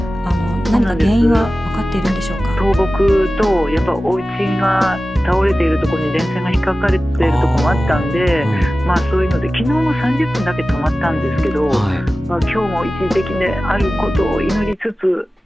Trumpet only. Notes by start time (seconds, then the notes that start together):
Already playing: A#4
1.37 G#4
2.06 C#5
2.39 B4
2.73 D#5
3.09 C#5
3.44 B4
4.13 F#4
4.82 C#5
5.16 B4
5.51 D#5
5.86 C#5
6.21 B4
6.55 G#4
7.24 A#4
7.59 B4
7.93 C#5
8.27 B4
8.97 C#5
9.68 B4
10.38 D#5
10.89 C#5
12.36 A#4
12.42 G#4
13.13 C#5
13.46 B4
13.82 D#5
14.17 C#5
14.51 B4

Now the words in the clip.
あのう何か原因は分かっているんでしょうか？倒木と、やっぱお家 が倒れているところに電線が引っかかれているところもあったんで、うんまあそういうので、昨日も30分だけ止まったんですけど、はい。まあ今日も一時的であることを祈りつつ、